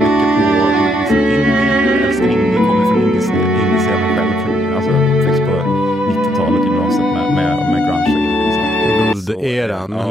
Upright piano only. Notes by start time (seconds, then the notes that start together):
Already playing: D2 A3
0.00 E4 F#4
0.36 A2
0.73 E4 F#4
1.10 D2
1.46 A3
1.84 B3 F#4
2.21 B3 F#4
2.59 A2
2.95 B3 F#4
3.33 F#2
3.71 A3
4.09 C#4 F#4
4.48 C#4 F#4
4.86 C#3
5.26 C#4 F#4
5.65 G2
6.06 A3
6.48 B3 D4
6.89 B3 D4
7.28 D3
7.68 B3 D4
8.06 D2
8.44 A3
8.82 F#4